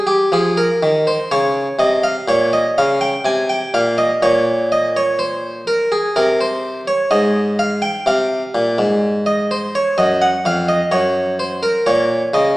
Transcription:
0.07 G4
0.32 F3 G#4
0.57 A#4
0.83 D#3
1.07 C5
1.31 C#3 C#5
1.79 C3 D#5
2.04 F5
2.28 A#2 C#5
2.53 D#5
2.78 C#3 F5
3.01 G5
3.25 C3 G#5
3.50 G5
3.74 A#2 F5
3.98 D#5
4.22 A#2 C#5
4.72 D#5
4.96 C#5
5.19 C5
5.67 A#4
5.92 G#4
6.16 C3 A#4
6.41 C5
6.88 C#5
7.11 G#2 D#5
7.59 F5
7.82 G5
8.06 C3 F5
8.55 A#2
8.78 G#2
9.26 D#5
9.51 C5
9.75 C#5
9.98 F#2 D#5
10.22 F#5
10.45 F2 F5
10.69 D#5
10.91 F#2 C#5
11.39 C5
11.63 A#4
11.86 A#2 C#5
12.34 C#3 D#5

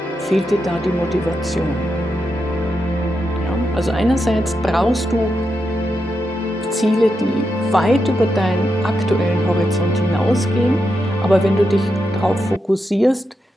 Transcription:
Already playing: D3 E4 G4 B4
0.00 D2 F3 C4
0.15 F3
0.42 A3
0.46 A4
6.68 G2
6.96 G3
7.02 D4

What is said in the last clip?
fehlt dir da die Motivation. Ja, also einerseits brauchst du Ziele, die weit über deinen aktuellen Horizont hinausgehen, aber wenn du dich darauf fokussierst,